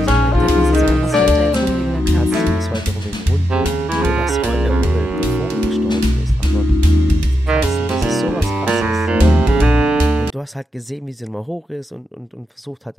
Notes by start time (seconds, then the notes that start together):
0.06 A#1 C#3 C#4, kick, snare, ride
0.33 F3 A#3 C4 C#4 D#4 F4 G#4, kick
0.48 C2, kick, hi-hat pedal, ride
0.72 D#3 D#4, ride
0.87 B1, kick, ride
1.11 D3 D4, snare
1.27 D2, kick, hi-hat pedal, ride
1.51 C3 C4, snare, ride
1.67 C2, kick, ride
1.94 F#3 A#3 C4 D#4 F#4
2.07 D#2, kick, hi-hat pedal, ride
2.32 A2 A3, muted upright bass stroke, snare, ride
2.46 F2, kick, ride
2.74 snare
2.86 F#2, kick, hi-hat pedal, ride
3.00 snare
3.11 muted upright bass stroke, snare, ride
3.26 F2, kick, ride
3.50 C3 F3 A#3 C4 C#4 G#4
3.65 D#2 C#3, kick, hi-hat pedal, ride
3.89 E3 F3 A#3 C4 C#4 G#4, snare, ride
4.02 C#2 F3, kick, ride
4.29 C#3
4.43 C2 A#2 F3 A#3 C4 C#4 G#4, kick, hi-hat pedal, ride
4.68 F2
4.83 D#2 F#2, kick, ride
5.10 F3 A#3 C#4 D#4 F#4, muted upright bass stroke
5.23 A#1, kick, hi-hat pedal, ride
5.49 A3 C4 D4 E4 F#4, muted upright bass stroke, ride
5.63 D2, kick, ride
5.89 snare
6.02 B1, kick, snare, hi-hat pedal, ride
6.29 kick
6.42 C#2 G#3 C4 C#4 D#4 F4, kick, snare, ride
6.69 kick
6.83 D#2 G#3 C4 C#4 D#4 F4, kick, snare, hi-hat pedal, ride
7.09 kick, ride
7.23 C2, kick, ride
7.48 D#3
7.61 F2 C#3, kick, hi-hat pedal, ride
7.89 C3, snare, ride
8.00 A#2 C3 G3 A#3 C4 D#4 G4, kick, ride
8.28 D2, muted upright bass stroke
8.41 G2, kick, hi-hat pedal, ride
8.66 A#2, snare, ride
8.80 F2 A2, kick
9.07 A#2 F3 A3 C4 D#4 C5
9.20 D#2 C3, kick, snare, hi-hat pedal, ride
9.47 C#3 F3 A#3 C4 D4 A4, muted upright bass stroke, kick, ride
9.60 A#1 D3, kick, ride
9.85 muted upright bass stroke
9.99 D2, kick, hi-hat pedal, ride
10.26 F3 G3 B3, ride